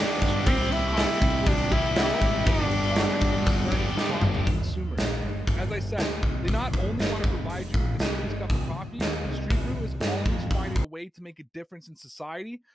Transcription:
0.00 0.45 G2 medium
0.00 0.45 D3 medium
0.00 0.47 G3 medium
0.00 0.46 B3 medium
0.00 0.46 D4 medium
0.00 0.48 D4 loud
0.00 0.49 G4 medium
0.22 0.41 G2 loud
0.22 kick medium
0.22 crash medium
0.46 1.05 C2 loud
0.46 1.70 C3 medium
0.46 1.73 G3 loud
0.46 0.74 C4 loud
0.46 1.71 C4 medium
0.46 1.70 E4 loud
0.46 1.70 G4 loud
0.46 kick loud
0.46 crash medium
0.72 1.50 E4 loud
0.72 crash medium
0.97 snare loud
0.97 crash medium
1.22 1.41 C2 loud
1.22 kick loud
1.22 crash medium
1.46 1.66 C2 medium
1.46 1.74 D4 loud
1.46 kick loud
1.46 crash medium
1.70 2.10 C2 loud
1.70 1.94 C3 medium
1.70 1.96 G3 medium
1.70 1.96 C4 medium
1.70 1.95 E4 medium
1.70 2.49 E4 loud
1.70 2.00 G4 medium
1.70 kick medium
1.70 crash medium
1.96 2.45 C3 medium
1.96 2.47 G3 medium
1.96 2.46 C4 medium
1.96 2.46 E4 medium
1.96 snare loud
1.96 crash medium
2.00 2.49 G4 medium
2.21 2.41 G#1 loud
2.21 kick medium
2.21 crash medium
2.45 3.05 G1 loud
2.45 3.70 G2 loud
2.45 3.70 D3 medium
2.45 3.71 G3 loud
2.45 3.71 B3 loud
2.45 3.97 D4 loud
2.45 3.71 D4 loud
2.45 kick loud
2.45 crash medium
2.49 3.70 G4 loud
2.71 crash medium
2.96 snare loud
2.96 crash medium
3.21 3.41 G1 medium
3.21 kick loud
3.21 crash medium
3.46 3.66 G1 medium
3.46 kick loud
3.46 crash medium
3.71 3.91 G1 loud
3.71 3.95 G2 medium
3.71 3.96 D3 medium
3.71 3.96 G3 medium
3.71 3.96 B3 medium
3.71 3.95 D4 medium
3.71 3.95 G4 loud
3.71 kick medium
3.71 crash medium
3.96 4.45 G2 medium
3.96 4.46 D3 medium
3.96 4.46 G3 medium
3.96 4.46 B3 medium
3.96 4.47 D4 medium
3.96 4.47 G4 medium
3.96 snare medium
4.09 high tom medium
4.21 4.41 G1 medium
4.21 mid tom loud
4.34 floor tom medium
4.47 4.70 G1 medium
4.47 kick medium
4.47 open hi-hat soft
4.72 muted fingered electric bass stroke soft
4.97 5.21 A#1 medium
4.97 snare loud
4.97 open hi-hat soft
5.22 5.46 G1 medium
5.47 5.71 G1 medium
5.47 kick medium
5.47 open hi-hat soft
5.72 5.96 G1 medium
5.98 6.21 D2 medium
5.98 snare medium
5.98 open hi-hat soft
6.23 6.70 C2 medium
6.23 kick medium
6.48 kick medium
6.48 open hi-hat soft
6.73 6.97 G1 medium
6.73 kick medium
6.98 7.22 G1 medium
6.98 snare medium
6.98 open hi-hat soft
7.24 7.71 F1 medium
7.24 kick medium
7.50 open hi-hat soft
7.74 7.98 A#1 medium
7.74 kick medium
7.99 8.23 C2 medium
7.99 snare medium
7.99 open hi-hat soft
8.24 8.48 G1 medium
8.50 8.73 C2 medium
8.50 kick medium
8.50 open hi-hat soft
8.75 muted fingered electric bass stroke soft
8.99 9.23 D#2 medium
8.99 snare medium
8.99 open hi-hat soft
9.25 9.48 C2 medium
9.50 9.74 C2 medium
9.50 kick loud
9.50 open hi-hat soft
9.75 9.99 C2 medium
10.00 10.24 G2 medium
10.00 snare loud
10.00 open hi-hat soft
10.26 10.73 F2 medium
10.26 kick medium
10.51 kick medium
10.51 open hi-hat soft
10.76 10.85 C2 medium
10.76 kick medium

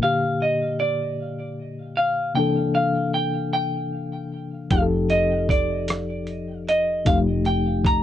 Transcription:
0.00 2.31 A#2 soft
0.00 2.33 D3 soft
0.00 2.32 A#3 soft
0.00 0.42 F5 medium
0.04 2.34 G4 medium
0.42 0.79 D#5 medium
0.80 2.01 D5 medium
1.97 2.34 F5 medium
2.35 4.67 C3 medium
2.35 4.69 E3 soft
2.35 4.67 A#3 soft
2.35 4.68 D4 soft
2.35 2.72 G5 medium
2.39 4.69 A4 medium
2.75 3.14 F5 medium
3.14 3.52 G5 medium
3.53 4.71 G5 medium
4.71 7.03 F1 medium
4.71 7.02 F3 medium
4.71 7.03 D#4 soft
4.71 7.04 G4 medium
4.71 4.82 F5 medium
4.71 kick medium
4.71 closed hi-hat medium
4.75 4.80 G#4 soft
4.82 7.08 A4 medium
5.10 5.50 D#5 medium
5.10 closed hi-hat soft
5.49 6.64 D5 medium
5.49 kick medium
5.49 closed hi-hat soft
5.88 cross-stick medium
5.88 closed hi-hat medium
6.27 closed hi-hat soft
6.69 7.09 D#5 medium
6.69 closed hi-hat medium
7.05 8.03 F1 medium
7.05 8.03 F3 medium
7.05 8.03 D#4 soft
7.05 8.03 G4 medium
7.05 7.18 F5 medium
7.05 kick medium
7.05 closed hi-hat medium
7.11 8.03 A3 medium
7.45 7.86 G5 medium
7.45 closed hi-hat soft
7.85 8.03 A#5 medium
7.85 kick medium
7.85 closed hi-hat medium

